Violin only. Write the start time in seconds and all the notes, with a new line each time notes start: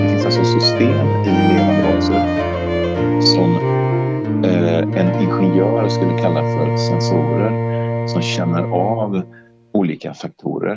Already playing: D5
0.21 C5
0.36 A#4
0.63 D#5
0.76 D5
0.90 C5
1.03 A#4
1.29 G5
1.58 F5
1.71 D#5
1.84 D5
2.12 F5
2.26 D#5
2.40 D5
2.56 C5
2.69 D5
2.84 C5
2.98 A#4
4.92 A#4